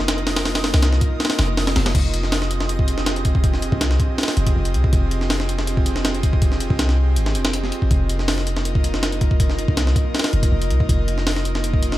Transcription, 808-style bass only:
Already playing: F1
0.74 C2
1.39 F1
1.76 F1
1.95 F1
3.72 C2
4.37 F1
4.56 F1
4.75 C2
4.93 F1
6.70 C2
7.17 G#1
7.35 F1
7.91 F1
9.68 C2
10.33 F1
10.52 F1
10.71 C2
10.89 F1

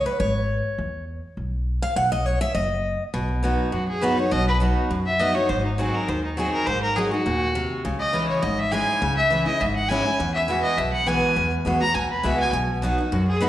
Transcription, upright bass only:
0.20 G#1
0.78 E2
1.37 B1
1.96 B1
2.55 F#1
3.14 B1
3.73 F#2
4.32 B1
4.90 F#2
5.49 G#1
6.09 D#2
6.67 G#1
7.26 D#2
7.85 C#2
8.43 G#1
9.02 C#2
9.61 G#1
10.19 E2
10.78 B1
11.36 E2
11.65 E2
11.95 D#2
12.24 C#2
12.53 B1
13.12 F#2

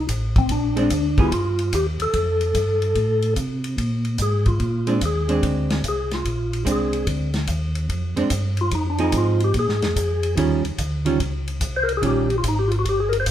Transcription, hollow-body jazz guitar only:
0.76 G#3 C4 D4
1.18 G3 B3 F4 G#4
4.87 G#3 C4 D4
5.28 G#3 C4 D4
6.65 G#3 C4 D4
8.16 G#3 C4 D4
8.99 F3 C4 D#4 G#4
10.37 D#3 G3 C#4 F4
11.05 D#3 G3 C#4 F4
12.02 D#3 G3 C#4 F4

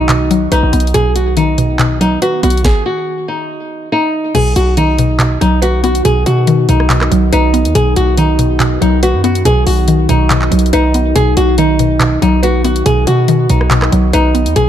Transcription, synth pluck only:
Already playing: D#3
0.09 B2
0.31 F#3
0.52 B4
0.73 B3
0.95 B2
1.37 D#3
1.58 B2
1.79 B2
2.01 F#3
2.22 B4
2.43 B3
4.35 B2
4.77 D#3
4.99 B2
5.19 B2
5.41 F#3
5.62 B4
5.84 B3
6.05 B2
6.48 D#3
6.69 B2
6.90 B2
7.11 F#3
7.33 B4
7.54 B3
7.76 B2
8.18 D#3
8.39 B2
8.60 B2
8.82 F#3
9.03 B4
9.24 B3
9.45 B2
9.88 D#3
10.09 B2
10.31 B2
10.51 F#3
10.73 B4
10.95 B3
11.16 B2
11.58 D#3
11.80 B2
12.00 B2
12.22 F#3
12.43 B4
12.64 B3
12.86 B2
13.28 D#3
13.50 B2
13.71 B2
13.92 F#3
14.13 B4
14.35 B3
14.56 B2

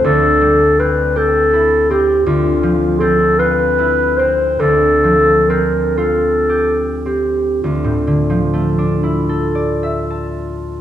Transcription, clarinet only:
0.06 A4
0.79 B4
1.17 A4
1.90 G4
2.26 F4
2.99 A4
3.39 B4
4.17 C5
4.60 A4
5.49 A#4
5.97 A4
7.05 G4
7.62 F4

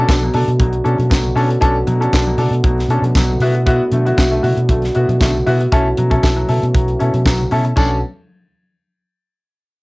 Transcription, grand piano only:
0.08 D4 A4
0.23 B2 F#3
0.34 D4 A4
0.59 B2 F#3
0.84 C#4 D4 A4
0.97 D4 A4
1.10 B2 F#3
1.35 C#4 D4 A4
1.49 D4 A4
1.61 C#4 D4 A4
1.87 B2 F#3
2.00 C#4 D4 A4
2.13 D4 A4
2.26 B2 F#3
2.38 D4 A4
2.64 B2 F#3
2.90 C#4 D4 A4
3.03 D4 A4
3.16 B2 F#3
3.41 B3 E4 F#4
3.55 E4 F#4
3.66 B3 E4 F#4
3.93 D3 A3
4.05 B3 E4 F#4
4.17 E4 F#4
4.31 D3 A3
4.43 E4 F#4
4.70 D3 A3
4.95 B3 E4 F#4
5.09 E4 F#4
5.21 D3 A3
5.46 B3 E4 F#4
5.61 E4 F#4
5.72 C#4 E4 A4
5.98 F#3
6.10 C#4 E4 A4
6.23 E4 A4
6.36 F#3
6.48 E4 A4
6.74 F#3
6.99 C#4 E4 A4
7.13 E4 A4
7.27 F#3
7.51 C#4 E4 A4
7.65 E4 A4
7.76 C#4 D4 A4

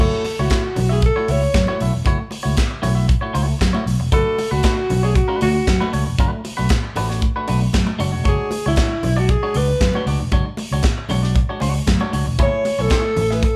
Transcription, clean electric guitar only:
0.00 A3 E4 F#4 C#5
0.26 muted clean electric guitar stroke
0.39 A3 E4 F#4 C#5
0.51 A3 E4 F#4 C#5
0.64 muted clean electric guitar stroke
0.76 muted clean electric guitar stroke
0.89 A3 E4 F#4 E5
1.02 muted clean electric guitar stroke
1.16 A3 E4 F#4 C#5
1.28 A3 E4 F#4 E5
1.43 muted clean electric guitar stroke
1.55 muted clean electric guitar stroke
1.68 A3 E4 F#4 C#5
1.81 A3 E4 F#4 E5
1.94 muted clean electric guitar stroke
2.06 A3 E4 F#4 C#5
2.19 muted clean electric guitar stroke
2.31 muted clean electric guitar stroke
2.43 A3 E4 F#4 C#5
2.56 muted clean electric guitar stroke
2.71 muted clean electric guitar stroke
2.82 A3 E4 F#4 C#5
2.95 A3 E4 F#4 E5
3.08 muted clean electric guitar stroke
3.21 A3 E4 F#4 C#5
3.33 A3 E4 F#4 C#5
3.47 muted clean electric guitar stroke
3.58 muted clean electric guitar stroke
3.73 A3 E4 F#4 C#5
3.85 muted clean electric guitar stroke
4.00 muted clean electric guitar stroke
4.12 A3 D4 F#4 B4
4.38 muted clean electric guitar stroke
4.51 A3 D4 F#4 B4
4.63 A3 D4 F#4 B4
4.78 muted clean electric guitar stroke
4.89 muted clean electric guitar stroke
5.03 A3 D4 F#4 C#5
5.16 muted clean electric guitar stroke
5.28 A3 D4 F#4 B4
5.41 A3 D4 F#4 C#5
5.55 muted clean electric guitar stroke
5.67 muted clean electric guitar stroke
5.80 A3 D4 F#4 B4
5.92 A3 D4 F#4 C#5
6.06 muted clean electric guitar stroke
6.19 A3 D4 F#4 B4
6.32 muted clean electric guitar stroke
6.44 muted clean electric guitar stroke
6.57 A3 D4 F#4 B4
6.70 muted clean electric guitar stroke
6.83 muted clean electric guitar stroke
6.96 A3 D4 F#4 B4
7.10 A3 D4 F#4 C#5
7.22 muted clean electric guitar stroke
7.36 A3 D4 F#4 B4
7.48 A3 D4 F#4 B4
7.61 muted clean electric guitar stroke
7.74 muted clean electric guitar stroke
7.87 muted clean electric guitar stroke
7.99 G#3 D4 F#4 C#5
8.12 G#3 D4 F#4 C#5
8.24 G#3 D4 F#4 C#5
8.51 muted clean electric guitar stroke
8.66 G#3 D4 F#4 C#5
8.77 G#3 D4 F#4 C#5
8.91 muted clean electric guitar stroke
9.03 muted clean electric guitar stroke
9.17 G#3 D4 F#4 D5
9.28 muted clean electric guitar stroke
9.43 G#3 D4 F#4 C#5
9.55 G#3 D4 F#4 D5
9.68 muted clean electric guitar stroke
9.82 muted clean electric guitar stroke
9.95 G#3 D4 F#4 C#5
10.06 G#3 D4 F#4 D5
10.20 muted clean electric guitar stroke
10.32 G#3 D4 F#4 C#5
10.46 muted clean electric guitar stroke
10.58 muted clean electric guitar stroke
10.73 G#3 D4 F#4 C#5
10.84 muted clean electric guitar stroke
10.98 muted clean electric guitar stroke
11.10 G#3 D4 F#4 C#5
11.23 G#3 D4 F#4 D5
11.35 muted clean electric guitar stroke
11.49 G#3 D4 F#4 C#5
11.61 G#3 D4 F#4 C#5
11.75 muted clean electric guitar stroke
11.87 muted clean electric guitar stroke
12.01 G#3 D4 F#4 C#5
12.12 G#3 D4 F#4 C#5
12.27 muted clean electric guitar stroke
12.39 A3 E4 G#4 C#5
12.65 muted clean electric guitar stroke
12.79 A3 E4 G#4 C#5
12.90 A3 E4 G#4 C#5
13.05 muted clean electric guitar stroke
13.17 muted clean electric guitar stroke
13.31 A3 E4 G#4 E5
13.44 muted clean electric guitar stroke

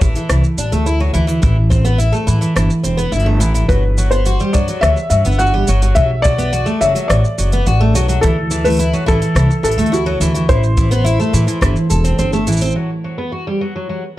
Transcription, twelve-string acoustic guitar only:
0.02 E3
0.16 E3
0.30 E3
0.58 D4
0.72 A3
0.86 E4
1.00 F#3
1.14 E3
1.27 E3
1.42 E3
1.70 C4
1.85 B3
1.98 E4
2.12 A3
2.27 E3
2.41 E3
2.56 E3
2.83 C4
2.97 B3
3.12 E4
3.26 A3
3.40 E3
3.54 E3
3.69 F#3
3.98 F#3
4.12 B3
4.26 F#4
4.40 G3
4.54 F#3
4.69 F#3
4.83 F#3
5.11 F#3
5.25 B3
5.39 F#4
5.54 G3
5.68 F#3
5.83 F#3
5.97 F#3
6.24 F#3
6.38 B3
6.53 F#4
6.66 A3
6.81 F#3
6.95 F#3
7.09 F#3
7.38 F#3
7.53 B3
7.67 F#4
7.81 A3
7.95 F#3
8.08 F#3
8.22 E3
8.51 E3
8.65 A3
8.79 E4
8.93 F#3
9.06 E3
9.22 E3
9.36 E3
9.63 E3
9.78 A3
9.92 E4
10.06 F#3
10.21 E3
10.34 E3
10.49 E3
10.77 E3
10.91 B3
11.05 E4
11.20 A3
11.33 E3
11.47 E3
11.61 E3
11.90 A4
12.04 C4
12.19 C4
12.33 A3
12.47 E3
12.62 C4
12.76 F#3
13.04 F#3
13.18 B3
13.32 F#4
13.47 G3
13.61 F#3
13.76 F#3
13.89 F#3

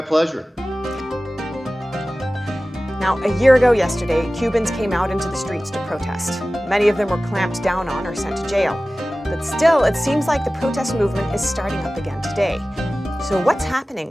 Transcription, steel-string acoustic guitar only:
0.57 C3
0.84 D#3 G3 C4 G4
0.98 C4 G4
1.11 G2
1.38 D#3 G3 C4 G4
1.53 C4 G4
1.66 C3
1.93 D#3 G3 C4 G4
2.20 G2
2.47 D#3 G3 C4 G4
2.74 C3
3.01 D#3 G3 C4 G4
3.28 G2
3.54 D#3 G3 C4 G4
3.82 A#2
4.08 F3 A#3 D4 F4
4.23 D4 F4
4.36 F2
4.63 F3 A#3 D4 F4
4.91 C3
5.18 D#3 G3 C4 G4
5.32 C4 G4
5.45 G2
5.72 D#3 G3 C4 G4
6.00 F2
6.26 F3 A3 C4 F4
6.41 C4 F4
6.55 C3
6.81 F3 A3 C4 F4
7.08 A#2
7.35 F3 A#3 D4 F4
7.63 F2
7.90 F3 A#3 D4 F4
8.17 C3
8.43 D#3 G3 C4 G4
8.70 C3
8.98 D3
9.25 D#3
9.52 D#3 A#3 D#4 G4
9.66 D#4 G4
9.79 A#2
10.06 D#3 A#3 D#4 G4
10.20 D#4 G4
10.33 D#3
10.60 D#3 A#3 D#4 G4
10.88 A#2
11.15 D#3 A#3 D#4 G4
11.43 C3
11.69 D#3 G3 C4 G4
11.83 C4 G4
11.96 G2
12.23 D#3 G3 C4 G4
12.50 C3
12.76 D#3 G3 C4 G4
12.91 C4 G4
13.05 G2
13.31 D#3 G3 C4 G4
13.46 C4 G4
13.60 D#3

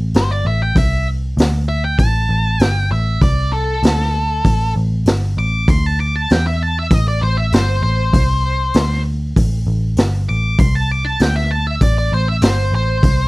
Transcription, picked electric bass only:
Already playing: A1
0.15 G1
0.45 A1
0.75 C2
1.37 D2
1.98 A1
2.29 A1
2.60 G1
2.91 A1
3.21 C2
3.83 D2
4.45 A1
4.76 A1
5.06 G1
5.37 A1
5.68 D2
6.31 E2
6.91 A1
7.22 A1
7.53 G1
7.83 A1
8.13 C2
8.75 D2
9.36 A1
9.67 A1
9.97 G1
10.29 A1
10.59 C2
11.20 D2
11.81 A1
12.12 A1
12.42 G1
12.72 A1
13.03 C2

